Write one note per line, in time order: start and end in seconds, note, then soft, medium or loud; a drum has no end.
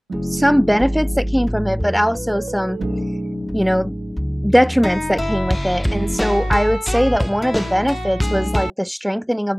0.10 0.76 F#1 medium
0.10 2.76 F#3 medium
0.10 2.77 A3 medium
0.10 2.77 C#4 medium
0.10 2.78 E4 medium
0.14 1.78 G#4 medium
0.79 1.43 G#1 medium
1.47 1.79 A1 medium
1.79 2.12 E2 medium
1.79 2.12 A4 soft
2.14 2.78 A#1 medium
2.14 2.35 B4 medium
2.35 2.47 C#5 medium
2.48 2.68 B4 medium
2.69 3.01 A4 medium
2.80 3.45 B1 medium
2.80 5.12 F#3 medium
2.80 5.13 A3 medium
2.80 5.13 C#4 medium
2.80 5.14 D#4 medium
2.80 5.14 G#4 medium
3.49 4.13 A1 medium
4.17 4.50 C#2 medium
4.50 4.82 D#2 medium
4.83 5.15 F1 medium
4.83 5.18 D#4 medium
5.17 5.49 F#1 medium
5.17 6.19 E4 medium
5.50 6.15 F#1 medium
5.50 kick loud
5.50 crash medium
5.84 6.27 F#3 medium
5.84 6.27 A3 medium
5.84 6.27 C#4 medium
5.84 6.28 E4 medium
5.84 6.28 G#4 medium
5.84 kick medium
5.84 shaker medium
6.18 6.71 G#1 medium
6.18 6.53 F#4 medium
6.18 snare medium
6.18 closed hi-hat medium
6.51 6.87 A4 medium
6.51 kick medium
6.51 closed hi-hat soft
6.51 shaker soft
6.74 muted upright bass stroke soft
6.86 7.18 A1 medium
6.86 7.43 G#4 loud
6.86 closed hi-hat medium
7.20 7.52 B1 medium
7.20 kick medium
7.20 shaker soft
7.42 7.88 E4 medium
7.53 8.17 A#1 medium
7.53 snare medium
7.53 closed hi-hat medium
7.88 8.22 F#4 medium
7.88 shaker soft
8.20 8.70 B1 loud
8.20 8.70 F#3 medium
8.20 8.70 A3 medium
8.20 8.70 C#4 medium
8.20 8.70 D#4 medium
8.20 8.52 G#4 loud
8.20 8.70 G#4 medium
8.20 kick loud
8.20 closed hi-hat medium
8.54 8.70 A4 medium
8.54 kick loud
8.54 closed hi-hat medium
8.54 shaker medium